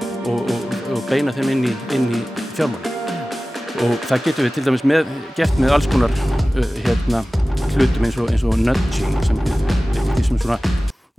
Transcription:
Already playing: G3 C4 F4 A#4 D5, riser
0.01 A#3 G4 D5, open hi-hat
0.14 closed hi-hat
0.25 closed hi-hat
0.38 closed hi-hat
0.48 snare, open hi-hat
0.61 closed hi-hat
0.72 snare, closed hi-hat
0.85 closed hi-hat
0.96 open hi-hat
1.09 snare
1.19 closed hi-hat
1.32 closed hi-hat
1.43 snare, open hi-hat
1.66 snare, closed hi-hat
1.80 closed hi-hat
1.90 A#3 G4 D5, snare, open hi-hat
2.03 closed hi-hat
2.14 snare, closed hi-hat
2.27 closed hi-hat
2.37 snare, open hi-hat
2.50 closed hi-hat
2.61 snare, closed hi-hat
2.74 closed hi-hat
2.85 A#3 G4 F5, snare, open hi-hat
3.08 snare, closed hi-hat
3.32 snare, open hi-hat
3.55 snare, closed hi-hat
3.69 snare, closed hi-hat
3.79 A#3 G4 D5, snare, open hi-hat
3.92 snare, closed hi-hat
4.03 snare, closed hi-hat
4.16 snare, closed hi-hat
4.26 snare, open hi-hat
4.39 snare, closed hi-hat
4.50 swell
5.45 G1, kick, closed hi-hat, crash, shaker
5.58 closed hi-hat
5.68 kick, open hi-hat, shaker
5.81 G1, snare, closed hi-hat
5.92 kick, snare, closed hi-hat, shaker
6.15 G1, open hi-hat, shaker
6.28 snare, closed hi-hat
6.39 kick, closed hi-hat, shaker
6.52 closed hi-hat
6.63 cross-stick, open hi-hat, shaker
6.76 snare, closed hi-hat
6.86 kick, snare, closed hi-hat, shaker
6.99 closed hi-hat
7.10 open hi-hat, shaker
7.23 closed hi-hat
7.33 G1, kick, closed hi-hat, shaker
7.47 closed hi-hat
7.57 open hi-hat, shaker
7.70 G1, closed hi-hat
7.81 kick, snare, closed hi-hat, shaker
8.04 open hi-hat, shaker
8.18 cross-stick, snare, closed hi-hat
8.28 kick, closed hi-hat, shaker
8.41 closed hi-hat
8.52 kick, cross-stick, open hi-hat, shaker
8.65 closed hi-hat
8.75 G1, kick, snare, closed hi-hat, shaker
8.88 snare, closed hi-hat
8.99 open hi-hat, shaker
9.12 closed hi-hat
9.22 G1, kick, closed hi-hat, shaker
9.36 closed hi-hat
9.46 kick, open hi-hat, shaker
9.59 G1, snare, closed hi-hat
9.70 kick, snare, closed hi-hat, shaker
9.93 G1, open hi-hat, shaker
10.06 snare, closed hi-hat
10.17 kick, closed hi-hat, shaker
10.30 closed hi-hat
10.41 cross-stick, open hi-hat, shaker
10.54 snare, closed hi-hat
10.64 kick, snare, closed hi-hat, shaker
10.77 closed hi-hat

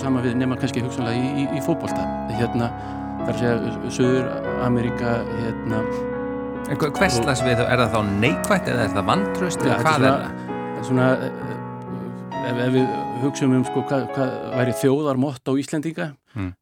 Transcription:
Already playing: F#2 A#3 E4 A#4 C#5
0.09 C#4
0.32 A#3
0.55 C#3
0.78 A#3
1.00 E4 F#5
1.23 A#3
1.45 C#4 E5
1.68 A#3
1.88 C#2 E5 G#5
2.33 G#2 F#5
2.79 C#3
3.19 E3 E5
3.63 G#3
4.03 E3 C#5
4.44 C#2 F#4 B4
4.86 B2 B4
5.27 C#3 A#4
5.70 B3 B4
6.12 C#4
6.55 B3
6.96 D#2 C#5 F#5
7.39 A#2 E5
7.83 D#3
8.25 F#3 D#5
8.71 C#4
9.12 F#3 B4
9.58 B2 D#4 A#4
10.05 F#3
10.48 B3 G#4
10.94 F#3 A#4
11.42 B2
11.87 F#3
12.31 C#3 E5 A#5
12.76 G#3 G#5
13.21 E4
13.64 G#4 F#5
14.09 C#5
14.51 G#4 E5

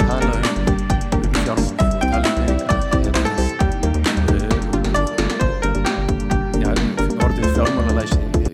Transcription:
Already playing: G3 A#3 D4
0.00 G3 A4, kick, closed hi-hat
0.11 closed hi-hat
0.21 G1 G3 A#3 D4 G4 A#4, closed hi-hat
0.33 G1, closed hi-hat
0.43 D4 D5, snare, clap, closed hi-hat
0.56 G1, closed hi-hat
0.67 G1 G3 A#3 D4 G4 A#4, kick, closed hi-hat
0.79 closed hi-hat
0.90 G1 G5, kick, closed hi-hat
1.01 closed hi-hat
1.12 G1 G3 A#3 D4 G4 A#4, kick, closed hi-hat
1.24 G1, closed hi-hat
1.35 G1 D4, snare, clap, closed hi-hat
1.46 closed hi-hat
1.57 G1 G3 A#3 D4 G4 A#4, open hi-hat
1.69 closed hi-hat
1.79 C2 G3 C4 E4 E5, kick, closed hi-hat
1.91 closed hi-hat
2.01 C2 G3 C4 E4 G4 C5 G5, closed hi-hat
2.12 C2 F5, closed hi-hat
2.24 E4 E5, snare, clap, closed hi-hat
2.36 C2, closed hi-hat
2.48 C2 G3 C4 E4 G4 D5, closed hi-hat
2.59 closed hi-hat
2.69 C2 D5 G5, kick, closed hi-hat
2.82 closed hi-hat
2.91 C2 G3 C4 E4 G4 C5 D5, kick, closed hi-hat
3.04 C2, closed hi-hat
3.14 C2 E4 C5, snare, clap, closed hi-hat
3.25 A4, closed hi-hat
3.38 C2 G3 C4 E4 G4 C5, open hi-hat
3.49 closed hi-hat
3.59 D#2 G3 A#3 D#4 G4, kick, closed hi-hat
3.72 closed hi-hat
3.83 D#2 G3 A#3 D#4 G4 A#4, closed hi-hat
3.94 D#2, closed hi-hat
4.06 D#4, snare, clap, closed hi-hat
4.17 D#2, closed hi-hat
4.28 D#2 G3 A#3 D#4 G4 A#4, kick, closed hi-hat
4.39 closed hi-hat
4.51 G1 G3 D4 F4 G4 A4 A#4, kick, snare, closed hi-hat
4.62 closed hi-hat
4.73 G1 G3 A#3 D4 F4 G4, closed hi-hat
4.84 G1, snare, closed hi-hat
4.94 G1 D4 D5, closed hi-hat
5.07 closed hi-hat
5.18 G1 G3 A#3 D4 F4 A4, snare, closed hi-hat
5.30 snare, closed hi-hat
5.40 G1 G3 A#3 D4 C5, kick, closed hi-hat
5.62 G1 A#3 D4 G4 A#4, closed hi-hat
5.75 G1 A#3 D4 G4 A#4, closed hi-hat
5.85 G4, snare, closed hi-hat
5.97 G1
6.09 G1 A#3 D4 G4 A4, kick, closed hi-hat
6.20 closed hi-hat
6.30 G1 G4, kick, closed hi-hat
6.54 G1 A#3 D4 G4 A#4, closed hi-hat
6.65 G1 A#3 D4 G4 A#4, closed hi-hat
6.76 G1, snare, closed hi-hat
6.97 G1 A#3 D4 G4 A#4, closed hi-hat
7.10 A#3 D4 G4 A#4, closed hi-hat
7.20 D2 F3 A3 A4, kick, closed hi-hat
7.43 D2 A3 D4 F4 A4 C5, closed hi-hat
7.55 D2 A3 D4 F4 A4, closed hi-hat
7.65 D5, snare, closed hi-hat
7.78 D2
7.89 D2 A3 D4 F4 A4, closed hi-hat
8.00 closed hi-hat
8.11 D2, kick, closed hi-hat
8.34 D2 A3 D4 F4 A4, kick, closed hi-hat

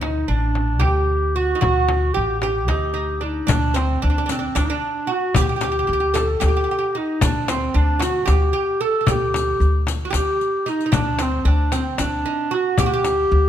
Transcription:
Already playing: D2
0.01 D#4, frame drum
0.28 A1 D4
0.55 frame drum
0.80 D2 G4, frame drum
1.35 F#4
1.55 D#4
1.61 D2 F#4, frame drum
1.89 frame drum
2.13 A1 G4
2.40 G4, frame drum
2.68 D2 D#4 G4, frame drum
2.94 D#4
3.21 D4 D#4
3.47 D2 D4, riq, frame drum
3.74 C4, riq, frame drum
4.02 D2 D4
4.10 D4
4.18 D4
4.26 D4, riq, frame drum
4.31 C4 D4
4.39 D4
4.55 D2 D4, riq, frame drum
4.65 D#4
4.70 D4
5.07 F#4
5.12 F#4
5.34 D2 G4, riq, frame drum
5.41 G4
5.49 G4
5.56 G4
5.61 G4, riq, frame drum
5.72 G4
5.79 G4
5.87 D2 G4
5.93 G4
6.00 G4
6.14 A4, riq, frame drum
6.40 D2 G4, riq, frame drum
6.45 G4
6.57 G4
6.64 G4
6.71 G4
6.79 G4
6.95 D#4
7.21 D2 D4, riq, frame drum
7.48 C4, riq, frame drum
7.74 D2 D4
7.99 F#4, riq, frame drum
8.26 D2 G4, riq, frame drum
8.53 G4
8.81 A4
9.01 A4
9.06 D2 G4, riq, frame drum
9.11 G4
9.34 riq, frame drum
9.60 D2, riq
9.87 riq, frame drum
10.05 F#4
10.11 D2 G4, riq, frame drum
10.16 G4
10.41 riq
10.66 D#4, riq
10.81 riq
10.86 D#4
10.92 D2 D4, riq, frame drum
11.19 C4, riq, frame drum
11.45 D2 D4
11.72 C4, riq, frame drum
11.98 D2 D4, riq, frame drum
12.26 D#4
12.51 F#4
12.78 D2 G4, riq, frame drum
12.86 F#4
12.93 G4
13.04 riq, frame drum
13.32 D2

